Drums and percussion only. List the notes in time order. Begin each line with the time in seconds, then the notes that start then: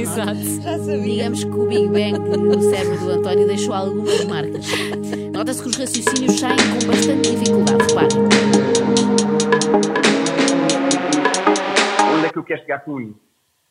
5.73 closed hi-hat
5.94 closed hi-hat
6.07 cross-stick
6.16 closed hi-hat
6.38 closed hi-hat
6.50 cross-stick
6.59 snare, closed hi-hat
6.81 closed hi-hat
6.93 snare
7.02 closed hi-hat
7.24 open hi-hat
7.46 closed hi-hat
7.67 closed hi-hat
7.80 cross-stick
7.89 closed hi-hat
8.10 closed hi-hat
8.32 snare, closed hi-hat
8.53 closed hi-hat
8.75 closed hi-hat
8.97 open hi-hat
9.18 closed hi-hat
9.40 closed hi-hat
9.52 cross-stick
9.61 closed hi-hat
9.83 closed hi-hat
9.96 cross-stick
10.05 snare, closed hi-hat
10.26 closed hi-hat
10.39 snare
10.48 closed hi-hat
10.69 open hi-hat
10.91 closed hi-hat
11.13 closed hi-hat
11.25 cross-stick
11.34 closed hi-hat
11.56 closed hi-hat
11.77 snare, closed hi-hat
11.99 closed hi-hat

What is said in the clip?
Exato. Já sabia. Digamos que o Big Bang no cérebro do António deixou algumas marcas. Nota-se que os raciocínios saem com bastante dificuldade, reparem. Hum, e, e- e onde é que eu quero chegar com isso?